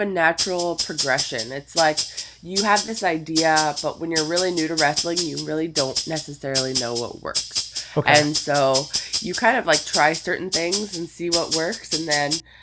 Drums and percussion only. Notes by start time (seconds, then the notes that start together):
0.39 shaker
0.59 shaker
0.79 shaker
0.99 shaker
1.19 shaker
1.39 shaker
1.77 shaker
1.98 shaker
2.18 shaker
2.57 shaker
2.77 shaker
2.97 shaker
3.37 shaker
3.57 shaker
3.77 shaker
4.17 shaker
4.37 shaker
4.57 shaker
4.78 shaker
4.97 shaker
5.17 shaker
5.37 shaker
5.77 shaker
5.96 shaker
6.16 shaker
6.56 shaker
6.76 shaker
6.96 shaker
7.36 shaker
7.56 shaker
7.76 shaker
8.15 shaker
8.35 shaker
8.55 shaker
8.75 shaker
8.94 shaker
9.14 shaker
9.34 shaker
9.74 shaker
9.94 shaker
10.14 shaker
10.53 shaker
10.73 shaker
10.93 shaker
11.33 shaker
11.52 shaker
11.72 shaker
11.92 shaker
12.12 shaker
12.32 shaker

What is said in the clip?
a natural progression. It's like you have this idea, but when you're really new to wrestling, you really don't necessarily know what works. Okay. And so you kind of like try certain things and see what works, and then